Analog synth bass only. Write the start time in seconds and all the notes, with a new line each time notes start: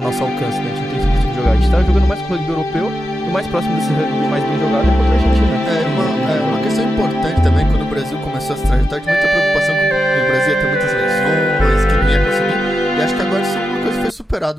1.03 F1
1.45 B1
1.87 C2
4.84 C2
5.26 C2
7.37 E2
7.62 G1
8.64 G1
11.59 G1
12.02 G1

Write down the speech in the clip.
nosso alcance, né? a gente não tem esse costume de jogar. A gente tá jogando mais com o rugby europeu e o mais próximo desse rugby mais bem jogado é contra a Argentina. É, 15 uma, que é uma questão importante também, quando o Brasil começou essa trajetória, tinha muita preocupação que o Brasil ia ter muitas lesões, que não ia conseguir. E acho que agora isso é uma coisa que foi superada.